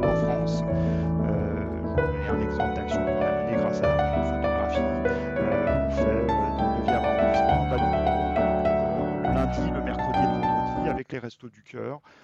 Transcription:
<<
  \new Staff \with { instrumentName = "Grand piano" } { \time 3/4 \key d \major \tempo 4 = 99 <a' d''>4 <e' cis''>4 r4 | b'8 a'8 fis''8 e''16 cis''16 d''8 cis''8 | d''16 fis''16 e''8 d''8 cis''8 b'8 cis''16 d''16 | e''8 cis''8 a''8 g''8 fis''16 d''16 e''16 g''16 |
fis''8 g''16 e''16 fis''8 e''8 e''4 | fis''4~ fis''16 a''16 g''8 a''4 | }
  \new Staff \with { instrumentName = "Grand piano" } { \time 3/4 \key d \major a,,16 <a e'>16 e16 <a e'>16 e,16 <a e'>16 e16 <a e'>16 e,16 <a e'>16 e16 <a e'>16 | d,8 <fis a d'>4 <fis a d'>4 <fis a d'>8 | d,8 <g b e'>4 <g b e'>4 <g b e'>8 | cis,8 <g a e'>4 <g a e'>4 <g a e'>8 |
d,8 <fis a d'>4 <fis a d'>4 <fis a d'>8 | b,,8 <fis b d'>4 <fis b d'>4 <fis b d'>8 | }
>>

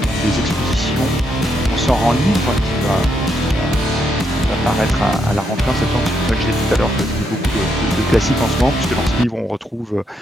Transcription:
<<
  \new Staff \with { instrumentName = "Tonewheel organ" } { \time 4/4 \key d \minor \tempo 4 = 130 << { <d' d''>1~ | <d' d''>1~ | <d' d''>1~ | <d' d''>1~ |
<d' d''>1 | } \\ { a'1~ | a'1 | g'1~ | g'1~ |
g'1 | } >> }
  \new Staff \with { instrumentName = "Distorted electric guitar" } { \clef bass \time 4/4 \key d \minor r1 | r1 | <d, a, d>4 <f, c f>8 <d, a, d>4 <c g c'>8 <d, a,>8 r8 | <d, a, d>4 <f, c f>8 <d, a, d>4 <c g c'>8 <d, a,>8 r8 |
<d, a, d>4 <f, c f>8 <d, a, d>4 <c g c'>8 <e, b, e>8 <d, a, d>8 | }
  \new Staff \with { instrumentName = "Overdriven electric guitar" } { \clef bass \time 4/4 \key d \minor <d, a, d>4 <f, c f>8 <d, a, d>4 <c g c'>8 <e, b, e>8 <d, a, d>8 | <d, a, d>4 <f, c f>8 <d, a, d>4 <c g c'>8 <e, b, e>8 <d, a, d>8 | <d, a, d>4 <f, c f>8 <d, a, d>4 <c g c'>8 <d, a,>8 r8 | <d, a, d>4 <f, c f>8 <d, a, d>4 <c g c'>8 <d, a,>8 r8 |
<d, a, d>4 <f, c f>8 <d, a, d>4 <c g c'>8 <e, b, e>8 <d, a, d>8 | }
  \new Staff \with { instrumentName = "Overdriven electric guitar" } { \clef bass \time 4/4 \key d \minor <d, a, d>4 <f, c f>8 <d, a, d>4 <c g c'>8 <e, b, e>8 <d, a, d>8 | <d, a, d>4 <f, c f>8 <d, a, d>4 <c g c'>8 <e, b, e>8 <d, a, d>8 | <d, a, d>4 <f, c f>8 <d, a, d>4 <c g c'>8 <d, a,>8 r8 | <d, a, d>4 <f, c f>8 <d, a, d>4 <c g c'>8 <d, a,>8 r8 |
<d, a, d>4 <f, c f>8 <d, a, d>4 <c g c'>8 <e, b, e>8 <d, a, d>8 | }
  \new Staff \with { instrumentName = "Picked electric bass" } { \clef bass \time 4/4 \key d \minor d,,4 f,,8 d,,4 c,8 e,,8 d,,8 | d,,4 f,,8 d,,4 c,8 e,,8 d,,8 | d,,4 f,,8 d,,4 c,8 d,,8 r8 | d,,4 f,,8 d,,4 c,8 d,,8 r8 |
d,,4 f,,8 d,,4 c,8 e,,8 d,,8 | }
  \new DrumStaff \with { instrumentName = "Drums" } \drummode { \time 4/4 <cymc bd>4 <hho sn>8 bd8 hho8 bd8 <hho sn>8 bd8 | <hho bd>4 <hho sn>8 bd8 hho8 bd8 <hho sn>8 bd8 | <cymc bd>4 <hho sn>8 bd8 hho8 bd8 <hho sn>4 | <hho bd>4 <hho sn>8 bd8 hho8 bd8 <hho sn>4 |
<cymc bd>4 <hho sn>8 bd8 hho8 bd8 <hho sn>8 bd8 | }
>>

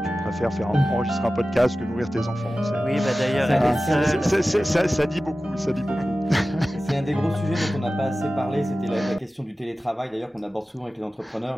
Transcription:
<<
  \new Staff \with { instrumentName = "Harp" } { \time 6/8 \key ees \lydian \tempo 4. = 53 << { <g'' a''>4 g''8 f''4. | d''8 ees''16 f''16 ees''8 f''16 a''16 g''8 d''8 | ees''4 ees''8 f''4. | \key aes \major aes''4 g''8 f''4 ees''8 | } \\ { r2. | r2. | r4. bes'4. | <c'' ees''>2. | } >> }
  \new Staff \with { instrumentName = "Harp" } { \clef bass \time 6/8 \key ees \lydian <f, g g'>8 g8 a8 c'8 g'8 a8 | bes,8 aes8 <aes c'>8 f,8 f8 <a ees'>8 | ees,8 f8 g8 ees'8 f'8 g8 | \key aes \major aes,8 c'8 ees'8 c'8 g8 c'8 | }
>>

